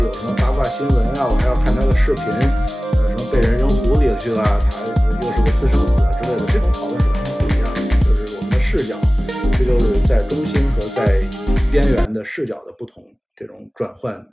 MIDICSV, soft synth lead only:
0, 0, Header, 1, 2, 480
1, 0, Start_track
1, 0, Tempo, 508475
1, 1806, Time_signature, 4, 2, 24, 8
1, 11377, End_track
2, 0, Start_track
2, 0, Title_t, "Soft synth lead"
2, 0, Program_c, 0, 80
2, 0, Note_on_c, 0, 75, 105
2, 126, Note_on_c, 0, 74, 94
2, 141, Note_off_c, 0, 75, 0
2, 366, Note_on_c, 0, 75, 100
2, 380, Note_off_c, 0, 74, 0
2, 605, Note_on_c, 0, 77, 110
2, 619, Note_off_c, 0, 75, 0
2, 1086, Note_on_c, 0, 80, 110
2, 1100, Note_off_c, 0, 77, 0
2, 1566, Note_off_c, 0, 80, 0
2, 1807, Note_on_c, 0, 75, 96
2, 2030, Note_off_c, 0, 75, 0
2, 2047, Note_on_c, 0, 77, 101
2, 2527, Note_on_c, 0, 75, 93
2, 2541, Note_off_c, 0, 77, 0
2, 2667, Note_on_c, 0, 72, 97
2, 2682, Note_off_c, 0, 75, 0
2, 3247, Note_on_c, 0, 75, 101
2, 3261, Note_off_c, 0, 72, 0
2, 3726, Note_on_c, 0, 77, 106
2, 3741, Note_off_c, 0, 75, 0
2, 3967, Note_on_c, 0, 74, 98
2, 3981, Note_off_c, 0, 77, 0
2, 4206, Note_on_c, 0, 75, 102
2, 4221, Note_off_c, 0, 74, 0
2, 4446, Note_on_c, 0, 77, 117
2, 4460, Note_off_c, 0, 75, 0
2, 4926, Note_on_c, 0, 80, 112
2, 4941, Note_off_c, 0, 77, 0
2, 5166, Note_on_c, 0, 74, 106
2, 5180, Note_off_c, 0, 80, 0
2, 5646, Note_on_c, 0, 77, 114
2, 5660, Note_off_c, 0, 74, 0
2, 6126, Note_on_c, 0, 74, 99
2, 6141, Note_off_c, 0, 77, 0
2, 6502, Note_off_c, 0, 74, 0
2, 6507, Note_on_c, 0, 74, 102
2, 7048, Note_off_c, 0, 74, 0
2, 7085, Note_on_c, 0, 74, 87
2, 7532, Note_off_c, 0, 74, 0
2, 11377, End_track
0, 0, End_of_file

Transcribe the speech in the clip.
有什么八卦新闻啊？我还要看他的视频。呃，什么被人扔湖里去了？他又是个私生子啊之类的，这种讨论是完全不一样的。就是我们的视角，这就是在中心和在边缘的视角的不同，这种转换。